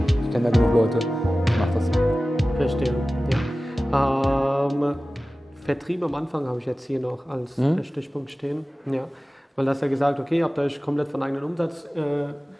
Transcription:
Already playing: C#3 G#3 B3 C#4 D#4 F#4 G#4
0.08 kick, closed hi-hat
0.53 C#2 D#3 B3 D#4 F4 A#4, kick, closed hi-hat
1.01 closed hi-hat
1.24 F2
1.47 snare, closed hi-hat
1.92 G#1 B3 D#4 F4 B4, kick, closed hi-hat
2.39 C#2, kick, closed hi-hat
2.85 closed hi-hat
3.09 closed hi-hat
3.32 snare, closed hi-hat
3.77 C#2, closed hi-hat
4.22 B1 C#3 G#3 C#4 D#4 F#4 G#4, kick, closed hi-hat
4.70 closed hi-hat
4.93 D#2
5.16 snare, closed hi-hat
5.61 F#1 C#4 D#4 F#4 G#4, closed hi-hat
6.08 kick, closed hi-hat
6.55 closed hi-hat
6.78 snare, closed hi-hat
7.01 snare, closed hi-hat
7.24 D#2
7.47 kick, closed hi-hat

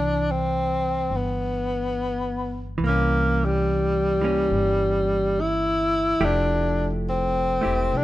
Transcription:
Already playing: C2 E3 D4
0.31 C4
1.10 G1
1.16 B3
2.78 C2 E3
2.84 A#3
2.89 C#4
3.45 G3
4.21 E3 A#3 C#4
4.50 G1
5.41 E4
6.20 F1 F3 A3 E4 G4
6.24 D4
7.09 C4
7.61 E1 A3 E4 G4
7.91 C2
7.97 D4

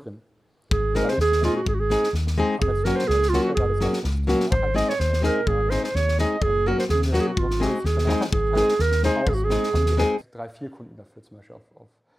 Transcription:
0.71 G#1 G#4, kick
0.95 G#3 C4 D#4 G#4 A#4, snare
1.08 C5, snare
1.18 D#2 G#4, snare
1.32 snare
1.43 G#3 C4 D#4 F4 G#4, snare
1.56 F#4
1.66 G#1 G#4, kick
1.74 F#4
1.80 G#4
1.90 G#3 C4 D#4 G#4, snare
2.04 snare
2.13 D#2, snare
2.27 snare
2.38 G#3 C4 D#4 G#4
2.61 F#1 G#4, kick
2.84 F#3 A#3 C#4 F#4 A#4, snare
2.96 C5, snare
3.07 C#2 G#4, snare
3.23 snare
3.29 F#3 F4, snare
3.34 A#3 C#4 F#4
3.43 F#4
3.54 F#1 G#4, kick
3.80 F#3 A#3 C#4 F#4, snare
3.93 snare
4.04 C#2, snare
4.27 F#3 A#3 C#4 F#4, snare
4.40 snare
4.51 G#1 C5, kick
4.74 G#3 C4 D#4 G#4 D#5, snare
4.89 C#5, snare
5.00 D#2 C5, snare
5.13 snare
5.22 G#3 C4 D#4 G#4 A#4, snare
5.47 G#1 G#4, kick
5.70 G#3 C4 D#4 G#4 C5, snare
5.84 C5, snare
5.95 D#2 C#5, snare
6.08 snare
6.19 G#3 C4 D#4 G#4 D#5, snare
6.42 F#1 G#4, kick
6.66 F#3 A#3 C#4 F#4 A#4
6.79 C5, snare
6.89 D#2 G#4, snare
7.02 snare
7.13 F#3 A#3 C#4 F#4, snare
7.21 G#4
7.28 F#4
7.36 G#1 F4, kick
7.51 snare
7.60 G#3 C4 D#4 F#4 G#4, snare
7.84 D#2 G#4, snare
7.98 snare
8.07 G#3 C4 D#4 G#4, snare
8.21 snare
8.32 G#1 G#4, kick
8.55 G#3 C4 D#4 G#4, snare
8.69 snare
8.79 D#2 A#4, snare
8.92 snare
9.03 G#3 C4 D#4 G#4 C5, snare
9.27 G#1 G#4, kick
9.34 F#4
9.44 G#4
9.50 G#3 C4 D#4 G#4, snare
9.63 snare
9.74 D#2, snare
9.86 snare
9.97 G#3 C4 D#4 G#4, snare

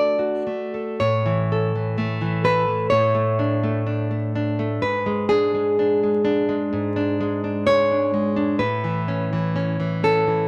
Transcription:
Already playing: A3 D4 F#4 A4 D5
0.19 F#4
0.47 A3
0.74 A4
1.00 A2 C#5
1.26 E3
1.52 A4
1.75 E3
1.98 A3
2.21 E3
2.44 A4 B4
2.90 A2 C#5
3.15 A3
3.39 D4
3.63 A3
3.86 D4
4.11 A3
4.35 D4
4.59 A3
4.82 G#2 B4
5.06 G#3
5.29 D4 G#4
5.54 G#3
5.79 D4
6.03 G#3
6.25 D4
6.49 G#3
6.73 G#2
6.96 D4
7.21 G#3
7.44 D4
7.67 G#3 C#5
7.91 D4
8.14 G#3
8.36 D4
8.59 A2 B4
8.84 E3
9.08 C#4
9.33 E3
9.56 C#4
9.80 E3
10.03 C#4 A4
10.27 E3

